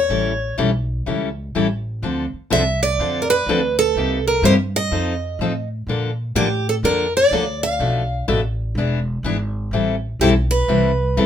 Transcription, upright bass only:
0.09 0.56 A1 medium
0.58 1.05 B1 medium
1.07 1.53 C#2 medium
1.55 2.01 A1 medium
2.02 2.31 D2 medium
2.33 muted upright bass stroke soft
2.51 2.97 C2 medium
2.99 3.45 F2 medium
3.46 3.93 D2 medium
3.95 4.42 C2 medium
4.42 4.89 G2 medium
4.91 5.38 F2 medium
5.39 5.86 A2 medium
5.87 6.34 A#2 medium
6.35 6.82 A2 medium
6.83 7.30 F2 medium
7.31 7.78 D2 medium
7.79 8.26 B1 medium
8.28 8.75 A1 medium
8.75 9.22 E1 medium
9.23 9.70 G#1 medium
9.71 10.18 A1 medium
10.19 10.67 B1 medium
10.68 11.15 C2 loud
11.17 11.25 E2 medium

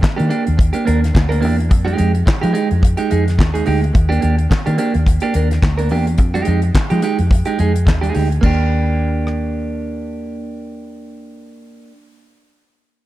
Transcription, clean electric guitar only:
0.01 muted clean electric guitar stroke soft
0.16 0.28 A#3 medium
0.16 0.28 D4 medium
0.16 0.28 G4 medium
0.29 0.46 A#3 medium
0.29 0.45 D4 loud
0.29 0.44 G4 loud
0.45 muted clean electric guitar stroke medium
0.57 muted clean electric guitar stroke soft
0.73 0.84 A#3 medium
0.73 0.84 D4 medium
0.73 0.84 G4 medium
0.85 1.02 A#3 medium
0.85 1.01 D4 loud
0.85 1.01 A#4 medium
1.01 muted clean electric guitar stroke soft
1.14 muted clean electric guitar stroke soft
1.29 1.39 A#3 medium
1.29 1.40 D4 medium
1.29 1.40 A#4 medium
1.41 1.58 A#3 medium
1.41 1.57 D4 medium
1.41 1.56 G4 medium
1.57 muted clean electric guitar stroke soft
1.70 muted clean electric guitar stroke soft
1.85 1.96 G#3 medium
1.85 1.96 D#4 medium
1.85 1.97 G4 medium
1.97 2.11 G#3 medium
1.97 2.11 D#4 medium
1.97 2.11 G4 medium
2.14 muted clean electric guitar stroke soft
2.26 muted clean electric guitar stroke soft
2.41 2.52 G#3 medium
2.41 2.53 D#4 medium
2.41 2.52 G4 medium
2.53 2.70 G#3 medium
2.53 2.69 D#4 medium
2.53 2.69 G4 loud
2.70 muted clean electric guitar stroke soft
2.82 muted clean electric guitar stroke soft
2.97 3.09 G#3 medium
2.97 3.10 D#4 medium
2.97 3.11 G4 medium
3.10 3.23 G#3 medium
3.10 3.24 D#4 medium
3.10 3.24 G#4 medium
3.26 muted clean electric guitar stroke soft
3.38 muted clean electric guitar stroke soft
3.54 3.64 G#3 soft
3.54 3.65 D#4 medium
3.54 3.64 G#4 medium
3.66 3.82 G#3 medium
3.66 3.82 D#4 loud
3.66 3.80 G4 medium
3.81 muted clean electric guitar stroke soft
3.94 muted clean electric guitar stroke soft
4.09 4.20 A#3 medium
4.09 4.20 D4 medium
4.09 4.21 G4 medium
4.21 4.34 A#3 medium
4.21 4.35 D4 medium
4.21 4.35 G4 medium
4.37 muted clean electric guitar stroke soft
4.50 muted clean electric guitar stroke soft
4.66 4.77 A#3 medium
4.66 4.76 D4 medium
4.66 4.76 G4 medium
4.78 4.94 A#3 loud
4.78 4.94 D4 loud
4.78 4.93 G4 loud
4.94 muted clean electric guitar stroke soft
5.07 muted clean electric guitar stroke soft
5.22 5.33 A#3 medium
5.22 5.34 D4 medium
5.22 5.35 G4 medium
5.34 5.47 A#3 medium
5.34 5.48 D4 medium
5.34 5.48 A#4 medium
5.50 muted clean electric guitar stroke soft
5.63 muted clean electric guitar stroke soft
5.78 5.89 A#3 medium
5.78 5.88 D4 medium
5.78 5.88 A#4 medium
5.91 6.07 A#3 medium
5.91 6.07 D4 medium
5.91 6.06 G4 medium
6.07 muted clean electric guitar stroke soft
6.19 muted clean electric guitar stroke soft
6.34 6.46 G#3 medium
6.34 6.46 D#4 medium
6.34 6.47 G4 medium
6.47 6.60 G#3 medium
6.47 6.60 D#4 medium
6.47 6.60 G4 medium
6.75 muted clean electric guitar stroke soft
6.90 7.01 G#3 medium
6.90 7.01 D#4 medium
6.90 7.00 G4 medium
7.02 7.19 G#3 medium
7.02 7.18 D#4 loud
7.02 7.17 G4 loud
7.19 muted clean electric guitar stroke soft
7.31 muted clean electric guitar stroke soft
7.46 7.57 G#3 medium
7.46 7.58 D#4 medium
7.46 7.59 G4 medium
7.59 7.71 G#3 medium
7.59 7.72 D#4 medium
7.59 7.72 G#4 medium
7.74 muted clean electric guitar stroke medium
7.86 muted clean electric guitar stroke soft
8.01 8.12 G#3 medium
8.01 8.13 D#4 medium
8.01 8.15 G#4 medium
8.14 8.27 G#3 medium
8.14 8.27 D#4 medium
8.14 8.28 G4 medium
8.30 muted clean electric guitar stroke soft
8.41 11.91 A#3 medium
8.41 11.94 D4 medium
8.46 11.96 G4 loud

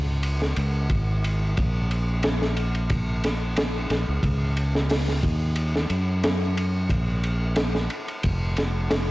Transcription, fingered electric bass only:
0.00 0.54 C#2 medium
0.57 0.87 C#2 loud
0.90 1.54 G#1 medium
1.58 3.88 A#1 medium
3.90 4.06 A#1 medium
4.09 4.22 C#2 medium
4.23 5.20 C#2 loud
5.23 5.87 D#2 medium
5.90 6.87 F#2 medium
6.90 7.87 A#1 medium
8.24 9.11 F1 loud

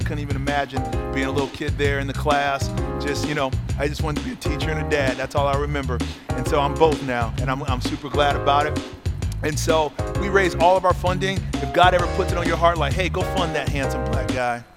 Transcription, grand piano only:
0.76 0.85 A#3 medium
0.76 0.85 C4 medium
0.76 0.86 D#4 medium
0.76 0.86 G4 medium
0.92 1.45 C4 medium
0.92 1.45 D#4 medium
0.92 1.45 F4 medium
0.92 1.45 G#4 medium
2.31 2.60 G4 soft
2.31 2.59 D#5 medium
2.61 3.05 G3 medium
2.61 3.05 D#4 medium
2.77 3.30 C4 medium
2.77 3.30 C#4 medium
2.77 3.30 F4 medium
2.77 2.85 G4 medium
2.84 3.33 G#4 medium
4.45 4.54 C4 medium
4.45 4.54 C#4 medium
4.45 4.54 F4 medium
4.45 4.54 G#4 medium
4.61 5.14 C#4 medium
4.61 5.14 D#4 medium
4.61 5.14 G4 medium
4.61 5.14 A#4 medium
6.29 6.38 C#4 medium
6.29 6.38 D#4 medium
6.29 6.39 G4 medium
6.29 6.39 A#4 medium
6.45 6.98 C#4 medium
6.45 6.98 F4 medium
6.45 6.98 G#4 medium
6.45 6.99 C5 medium
8.13 8.23 C#4 medium
8.13 8.23 F4 medium
8.13 8.23 G#4 medium
8.13 8.23 C5 medium
8.30 8.83 D#4 medium
8.30 8.82 F#4 medium
8.30 8.83 G#4 medium
8.30 8.83 C5 medium
9.98 10.08 D#4 medium
9.98 10.08 F#4 medium
9.98 10.08 G#4 medium
9.98 10.08 C5 medium
10.15 10.67 C#4 medium
10.15 10.22 E4 medium
10.15 10.67 G#4 medium
10.15 10.68 C5 medium
10.20 10.70 F4 medium
11.54 11.82 G#4 soft
11.54 11.82 F5 medium
11.83 12.27 F4 soft
11.83 12.04 C#5 medium
11.99 12.51 D#4 medium
11.99 12.51 G4 medium
11.99 12.52 A#4 medium
11.99 12.06 C5 medium
12.05 12.55 C#5 medium
13.21 13.57 D#4 medium
13.21 13.25 F#4 medium
13.21 13.57 A#4 medium
13.21 13.57 C#5 medium
13.27 13.60 G4 medium
13.84 14.36 D#4 medium
13.84 14.36 G4 medium
13.84 14.36 A#4 medium
13.84 14.36 C5 medium

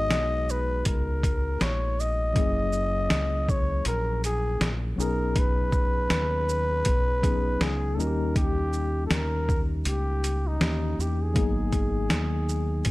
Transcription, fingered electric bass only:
0.00 0.11 G#1 loud
0.11 0.82 B1 loud
0.86 1.57 C#2 medium
1.61 2.32 A#1 medium
2.36 3.07 F#1 medium
3.11 3.82 C#2 medium
3.86 4.57 A#1 medium
4.61 4.96 A#1 medium
4.98 6.07 B1 medium
6.11 6.82 D#2 medium
6.86 7.57 B1 medium
7.61 7.96 C#2 medium
7.98 9.07 D#2 medium
9.11 9.82 D#2 medium
9.86 10.57 C#2 medium
10.61 10.96 D#2 loud
10.99 11.34 E2 medium
11.36 12.07 G#1 medium
12.11 12.82 D#2 medium
12.86 12.91 B1 medium

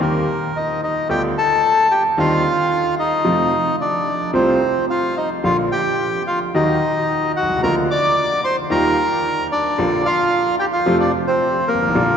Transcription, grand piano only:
0.00 0.23 D#2 medium
0.00 0.23 D#3 medium
0.00 0.23 G3 medium
0.00 0.23 A#3 medium
0.00 0.24 G4 medium
1.09 1.32 D2 medium
1.09 1.32 D3 medium
1.09 1.32 G3 medium
1.09 1.32 B3 medium
1.09 1.32 F4 medium
2.18 2.40 D#2 medium
2.18 2.40 D3 medium
2.18 2.40 D#3 medium
2.18 2.40 G3 medium
2.18 2.41 C4 medium
2.18 2.41 D#4 medium
3.24 3.48 F2 medium
3.24 3.47 C3 medium
3.24 3.48 F3 medium
3.24 3.48 A3 medium
3.24 3.48 F4 medium
4.33 4.57 C2 medium
4.33 4.57 C3 medium
4.33 4.57 F3 medium
4.33 4.57 A3 medium
4.33 4.57 F4 medium
5.44 5.67 A#1 medium
5.44 5.67 A#2 medium
5.44 5.67 D3 medium
5.44 5.67 F3 medium
5.44 5.67 A#3 medium
5.44 5.67 F4 medium
6.54 6.77 D#2 medium
6.54 6.77 D#3 medium
6.54 6.77 F#3 medium
6.54 6.77 A#3 medium
6.54 6.77 F#4 medium
7.42 7.49 B1 medium
7.50 7.56 C2 medium
7.57 7.63 C#2 medium
7.63 7.86 D2 medium
7.63 7.86 D3 medium
7.63 7.86 F3 medium
7.63 7.86 A#3 medium
7.63 7.86 F4 medium
8.70 8.93 D#2 medium
8.70 8.93 D#3 medium
8.70 8.93 G3 medium
8.70 8.93 A#3 medium
8.70 8.93 F4 medium
9.78 10.01 A#1 medium
9.78 10.01 A#2 medium
9.78 10.01 D3 medium
9.78 10.01 F3 medium
9.78 10.01 A#3 medium
9.78 10.01 F4 medium
10.86 11.09 F2 medium
10.86 11.09 C3 medium
10.86 11.09 F3 loud
10.86 11.09 A3 medium
10.86 11.09 F4 medium
11.74 11.81 G1 medium
11.81 11.88 G#1 medium
11.88 11.94 A1 medium
11.95 12.17 A#1 medium
11.95 12.17 A#2 medium
11.95 12.17 D3 medium
11.95 12.17 G3 medium
11.95 12.17 A#3 medium
11.95 12.17 F4 medium

